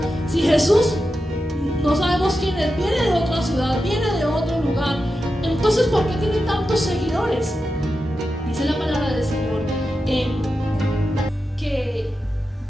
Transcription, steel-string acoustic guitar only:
0.00 0.74 F#3 medium
0.00 0.39 A#3 medium
0.39 1.88 A#3 medium
0.76 1.48 F#3 medium
1.14 2.61 D#4 medium
1.50 2.23 F#3 medium
1.88 3.35 A#3 medium
2.25 2.98 F#3 medium
2.62 3.07 D#4 medium
2.98 3.72 F3 medium
3.35 4.86 A#3 medium
3.73 4.47 F3 medium
4.10 5.58 C#4 medium
4.49 5.21 F3 medium
4.86 6.34 A#3 medium
5.22 5.97 F3 medium
5.59 6.04 C#4 medium
5.97 6.70 F#3 medium
6.34 7.82 A#3 medium
6.71 7.45 F#3 medium
7.09 8.56 D#4 medium
7.46 8.19 F#3 medium
7.83 8.94 A#3 medium
8.21 9.02 F#3 medium
8.57 9.31 D#4 medium
8.95 9.68 C4 medium
9.31 10.78 D#4 medium
9.69 10.43 C4 medium
10.06 11.29 G#4 medium
10.44 11.17 C4 medium
10.80 11.29 D#4 medium
11.18 11.29 C4 medium

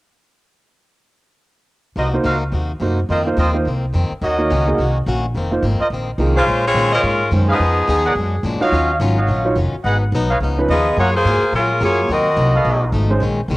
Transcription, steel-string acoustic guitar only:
1.96 2.14 C3 soft
1.96 2.15 A#3 soft
1.96 2.15 D#4 soft
1.96 2.16 F#4 soft
2.24 2.42 C3 medium
2.24 2.43 A#3 medium
2.24 2.43 D#4 medium
2.24 2.43 F#4 medium
2.52 2.71 C3 soft
2.52 2.71 A#3 soft
2.52 2.71 D#4 soft
2.52 2.72 F#4 soft
2.80 2.99 C3 medium
2.80 2.99 A#3 medium
2.80 2.99 D#4 medium
2.80 3.00 F#4 medium
3.09 3.27 F2 soft
3.09 3.28 D#3 medium
3.09 3.28 A#3 soft
3.09 3.29 C4 medium
3.37 3.55 F2 medium
3.37 3.56 D#3 medium
3.37 3.56 A#3 medium
3.37 3.56 C4 medium
3.65 3.84 F2 soft
3.65 3.84 D#3 soft
3.65 3.85 A#3 soft
3.65 3.85 C4 soft
3.93 4.11 F2 medium
3.93 4.12 D#3 medium
3.93 4.12 A#3 medium
3.93 4.13 C4 medium
4.22 4.40 D#3 soft
4.22 4.40 A#3 soft
4.22 4.41 C#4 medium
4.22 4.41 F#4 medium
4.50 4.68 D#3 medium
4.50 4.68 A#3 medium
4.50 4.69 C#4 medium
4.50 4.69 F#4 medium
4.78 4.96 D#3 soft
4.78 4.97 A#3 soft
4.78 4.97 C#4 soft
4.78 4.98 F#4 soft
5.07 5.25 D#3 medium
5.07 5.25 A#3 medium
5.07 5.25 C#4 medium
5.07 5.26 F#4 medium
5.35 5.53 F2 soft
5.35 5.53 D#3 medium
5.35 5.54 A#3 medium
5.35 5.54 C4 soft
5.63 5.81 F2 medium
5.63 5.81 D#3 medium
5.63 5.81 A#3 medium
5.63 5.82 C4 medium
5.91 6.09 F2 soft
5.91 6.10 D#3 soft
5.91 6.10 A#3 soft
5.91 6.10 C4 soft
6.19 6.37 F2 medium
6.19 6.37 D#3 medium
6.19 6.38 A#3 medium
6.19 6.38 C4 medium
6.46 6.65 A#2 soft
6.46 6.65 D#3 soft
6.46 6.66 G#3 soft
6.46 6.66 C#4 soft
6.76 6.93 A#2 medium
6.76 6.94 D#3 medium
6.76 6.94 G#3 medium
6.76 6.94 C#4 medium
7.02 7.21 A#2 soft
7.02 7.22 D#3 soft
7.02 7.22 G#3 soft
7.02 7.22 C#4 soft
7.31 7.49 A#2 medium
7.31 7.50 D#3 medium
7.31 7.50 G#3 medium
7.31 7.50 C#4 medium
7.59 7.77 F3 soft
7.59 7.78 B3 soft
7.59 7.79 D#4 soft
7.59 7.79 G#4 medium
7.88 8.06 F3 medium
7.88 8.06 B3 medium
7.88 8.06 D#4 medium
7.88 8.07 G#4 medium
8.16 8.34 A#2 soft
8.16 8.34 F#3 soft
8.16 8.35 G#3 soft
8.16 8.35 D4 medium
8.43 8.62 A#2 medium
8.43 8.62 F#3 medium
8.43 8.62 G#3 medium
8.43 8.63 D4 medium
8.71 8.90 D#3 soft
8.71 8.90 F#3 soft
8.71 8.90 C#4 medium
8.71 8.91 F4 medium
9.00 9.18 D#3 medium
9.00 9.19 F#3 medium
9.00 9.19 C#4 medium
9.00 9.19 F4 medium
9.27 9.46 D#3 soft
9.27 9.46 F#3 soft
9.27 9.47 C#4 soft
9.27 9.48 F4 soft
9.55 9.74 D#3 medium
9.55 9.74 F#3 medium
9.55 9.75 C#4 medium
9.55 9.75 F4 medium
9.84 10.02 G#2 soft
9.84 10.03 F#3 soft
9.84 10.03 B3 soft
9.84 10.04 D#4 medium
10.14 10.31 G#2 medium
10.14 10.32 F#3 medium
10.14 10.32 B3 medium
10.14 10.32 D#4 medium
10.41 10.59 C#3 soft
10.41 10.59 F3 soft
10.41 10.60 B3 soft
10.41 10.60 D#4 soft
10.70 10.88 C#3 medium
10.70 10.88 F3 medium
10.70 10.88 B3 medium
10.70 10.88 D#4 medium
10.97 11.15 F#3 soft
10.97 11.16 A#3 soft
10.97 11.16 F4 soft
10.97 11.16 G#4 medium
11.25 11.43 F#3 medium
11.25 11.44 A#3 medium
11.25 11.44 F4 medium
11.25 11.44 G#4 medium
11.53 11.71 F#3 soft
11.53 11.72 A#3 soft
11.53 11.72 F4 soft
11.53 11.73 G#4 soft
11.80 11.99 F#3 soft
11.80 11.99 A#3 medium
11.80 12.00 F4 medium
11.80 12.00 G#4 medium
12.08 12.27 C3 soft
12.08 12.27 F#3 soft
12.08 12.28 A#3 medium
12.08 12.28 D#4 soft
12.36 12.55 C3 medium
12.36 12.55 F#3 medium
12.36 12.56 A#3 medium
12.36 12.56 D#4 medium
12.65 12.83 B2 soft
12.65 12.84 F3 soft
12.65 12.84 A3 medium
12.65 12.84 D#4 soft
12.92 13.11 B2 medium
12.92 13.11 F3 medium
12.92 13.12 A3 medium
12.92 13.12 D#4 medium
13.21 13.39 A#2 medium
13.21 13.40 D#3 medium
13.21 13.40 G#3 medium
13.21 13.40 C#4 medium
13.49 13.57 A#2 medium
13.49 13.57 D#3 medium
13.49 13.57 G#3 medium
13.49 13.57 C#4 medium

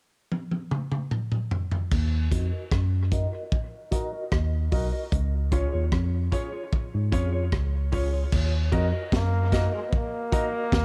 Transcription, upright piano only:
2.31 2.47 D#4 medium
2.31 2.47 F#4 medium
2.31 2.48 A#4 medium
2.31 2.48 D#5 medium
3.11 3.27 D#4 medium
3.11 3.28 F#4 medium
3.11 3.28 A#4 medium
3.11 3.28 D#5 loud
3.91 4.07 D#4 medium
3.91 4.08 F#4 medium
3.91 4.08 A#4 medium
3.91 4.08 D#5 loud
4.12 4.20 A#4 soft
4.12 4.20 D#5 soft
4.71 4.87 D#4 medium
4.71 4.88 F#4 medium
4.71 4.88 A#4 medium
4.71 4.88 D#5 medium
5.52 5.68 C#4 medium
5.52 5.68 F4 medium
5.52 5.68 G#4 medium
5.52 5.68 C#5 medium
6.32 6.48 C#4 medium
6.32 6.48 F4 medium
6.32 6.48 G#4 medium
6.32 6.48 C#5 loud
7.12 7.28 C#4 medium
7.12 7.28 F4 medium
7.12 7.28 G#4 medium
7.12 7.28 C#5 medium
7.33 7.40 G#4 soft
7.33 7.40 C#5 soft
7.92 8.08 C#4 medium
7.92 8.08 F4 medium
7.92 8.08 G#4 medium
7.92 8.08 C#5 medium
8.72 8.88 D#4 medium
8.72 8.88 F#4 medium
8.72 8.88 A#4 medium
8.72 8.88 D#5 medium
9.52 9.68 D#4 medium
9.52 9.68 F#4 medium
9.52 9.68 A#4 medium
9.52 9.68 D#5 loud
10.32 10.48 D#4 medium
10.32 10.48 F#4 medium
10.32 10.48 A#4 medium
10.32 10.48 D#5 loud

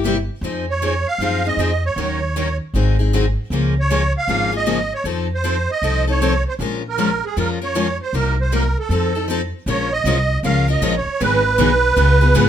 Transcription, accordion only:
0.70 1.07 C#5 medium
1.07 1.47 F5 medium
1.47 1.85 D#5 medium
1.85 2.57 C#5 medium
3.80 4.13 C#5 medium
4.18 4.53 F5 loud
4.57 4.93 D#5 medium
4.94 5.06 C#5 medium
5.34 5.71 C5 medium
5.71 6.07 D#5 medium
6.10 6.44 C#5 medium
6.48 6.54 C5 medium
6.89 7.25 A#4 medium
7.25 7.37 G#4 medium
7.40 7.50 A#4 medium
7.64 7.98 C#5 medium
8.02 8.15 C5 medium
8.17 8.38 A#4 medium
8.41 8.54 C5 medium
8.55 8.78 A#4 medium
8.79 9.26 A4 medium
9.69 9.93 C#5 medium
9.92 10.40 D#5 medium
10.45 10.68 F5 medium
10.71 10.96 D#5 medium
10.97 11.22 C#5 medium
11.21 12.48 B4 medium

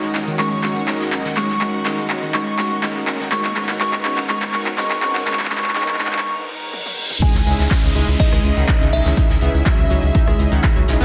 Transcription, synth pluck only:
0.03 0.10 G#3 medium
0.27 0.32 D#3 medium
0.39 0.51 G#3 loud
0.64 0.72 G#3 medium
0.88 0.96 G#3 medium
1.01 1.08 G#3 medium
1.25 1.29 D#3 medium
1.37 1.49 G#3 loud
1.61 1.69 G#3 medium
1.86 1.94 G#3 medium
1.98 2.06 G#3 medium
2.23 2.27 D#3 medium
2.35 2.46 G#3 loud
2.59 2.67 G#3 medium
2.83 2.91 G#3 medium
2.96 3.03 G#3 medium
3.20 3.25 D#3 medium
3.32 3.44 G#3 loud
3.56 3.64 G#3 medium
3.81 3.93 G#3 loud
4.05 4.13 G#3 medium
4.30 4.41 G#3 loud
4.54 4.62 G#3 medium
4.78 4.90 G#3 loud
5.03 5.11 G#3 medium
5.27 5.39 G#3 loud
5.51 5.63 G#3 loud
5.76 5.88 G#3 loud
6.00 6.12 G#3 loud
7.22 7.27 G#3 medium
7.22 7.27 G#4 medium
7.47 7.55 G#3 medium
7.47 7.55 G#4 medium
7.71 7.83 G#3 loud
7.71 7.83 G#4 medium
7.95 8.03 G#3 loud
7.95 8.03 G#4 medium
8.20 8.25 D#4 medium
8.20 8.25 D#5 medium
8.32 8.40 G#3 loud
8.32 8.40 G#4 medium
8.57 8.64 D#3 medium
8.57 8.64 D#4 medium
8.81 8.89 D#4 medium
8.81 8.89 D#5 medium
9.06 9.17 D#3 medium
9.06 9.16 D#4 medium
9.17 9.22 D#4 medium
9.17 9.22 D#5 medium
9.42 9.50 B3 medium
9.42 9.50 B4 medium
9.66 9.74 F#3 medium
9.66 9.74 F#4 medium
9.90 9.95 F#3 medium
9.90 9.95 F#4 medium
10.15 10.20 D#4 medium
10.15 10.20 D#5 medium
10.28 10.35 G#3 medium
10.28 10.35 G#4 medium
10.52 10.63 D#3 medium
10.52 10.63 D#4 medium
10.76 10.84 F#3 medium
10.76 10.84 F#4 medium
11.01 11.04 B3 loud
11.01 11.04 B4 medium

